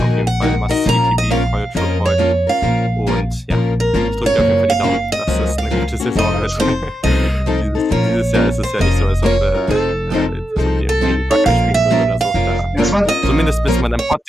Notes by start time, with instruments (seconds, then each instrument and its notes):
Already playing: steel-string acoustic guitar D#3 G#5
0.00 upright bass A#1, steel-string acoustic guitar A#3 D#4 F#4 A#4
0.27 steel-string acoustic guitar F#5
0.41 steel-string acoustic guitar D#3 A#3 D#4 F#4 A#4
0.69 steel-string acoustic guitar D#4 F#4 A#4 D#5
0.85 upright bass A#1, steel-string acoustic guitar F3 A#3 C#4 F4 A#4 A#5
1.18 steel-string acoustic guitar D#5
1.30 steel-string acoustic guitar F3 A#3 C#4 F4 A#4 F5
1.74 upright bass F2, steel-string acoustic guitar F3 A#3 C#4 F4 A#4 D#5
2.06 steel-string acoustic guitar C#5
2.18 steel-string acoustic guitar F3 A#3 C#4 F4 A#4
2.47 steel-string acoustic guitar C#4 F4 A#4 F5
2.62 upright bass A#1, steel-string acoustic guitar F3 A#3 C#4 F4 A#4
3.07 steel-string acoustic guitar F3 A#3 C#4 F4 A#4
3.50 upright bass A#1, steel-string acoustic guitar F3 A#3 C#4 F4 A#4
3.80 steel-string acoustic guitar A#4
3.94 upright bass G#1, steel-string acoustic guitar F3 A#3 C#4 F4 A#4
4.23 steel-string acoustic guitar C#4 F4 A#4 C#5
4.38 upright bass F#1, steel-string acoustic guitar C#3 F3 F#3 A#3 C#4 F4 F#4 A#4
4.70 steel-string acoustic guitar F5
4.83 steel-string acoustic guitar C#3 F3 F#3 A#3 C#4 F4 F#4 A#4
5.12 steel-string acoustic guitar D#5
5.27 upright bass C#2, steel-string acoustic guitar C#3 F3 F#3 A#3 C#4 F4 F#4 A#4
5.58 steel-string acoustic guitar F5
5.70 steel-string acoustic guitar C#3 F3 F#3 A#3 C#4 F4 F#4 A#4
6.00 steel-string acoustic guitar A#3 C#4 F#4
6.15 upright bass F1, steel-string acoustic guitar F3 C4 D#4 A4 D#5
6.60 steel-string acoustic guitar F3 C4 D#4 A4 C5
7.03 upright bass C2, steel-string acoustic guitar F3 C4 D#4 A4 D#5
7.47 steel-string acoustic guitar F3 C4 D#4 A4
7.75 steel-string acoustic guitar C4 D#4 A4
7.91 upright bass A#1, steel-string acoustic guitar F3 A#3 C#4 F4 A#4 C#5
8.34 steel-string acoustic guitar F3 A#3 C#4 F4 A#4
8.63 steel-string acoustic guitar C5
8.80 upright bass F1, steel-string acoustic guitar F3 A#3 C#4 F4 A#4 D#5
9.24 steel-string acoustic guitar F3 A#3 C#4 F4 A#4 C#5
9.54 steel-string acoustic guitar C#4 F4 A#4
9.68 upright bass F1, steel-string acoustic guitar F3 C4 D#4 A4
10.14 steel-string acoustic guitar F3 C4 D#4 A4
10.53 upright bass C2, steel-string acoustic guitar G#4
10.58 steel-string acoustic guitar F3 C4 D#4 A4
10.89 steel-string acoustic guitar A4
11.02 steel-string acoustic guitar F3 C4 D#4 A4
11.31 steel-string acoustic guitar C4 D#4 A4 C#5
11.46 upright bass A#1, steel-string acoustic guitar F3 A#3 C#4 F4 A#4 F5
11.74 steel-string acoustic guitar E5
11.90 steel-string acoustic guitar F3 A#3 C#4 F4 A#4
12.21 steel-string acoustic guitar F5
12.34 upright bass F1, steel-string acoustic guitar F3 A#3 C#4 F4 A#4
12.77 steel-string acoustic guitar F3 A#3 C#4 F4 A#4
13.05 steel-string acoustic guitar C#4 F4 A#4 D#5
13.23 upright bass A#1, steel-string acoustic guitar F3 A#3 C#4 F4 A#4
13.67 steel-string acoustic guitar F3 A#3 C#4 F4 A#4
13.99 steel-string acoustic guitar C#5
14.10 steel-string acoustic guitar F3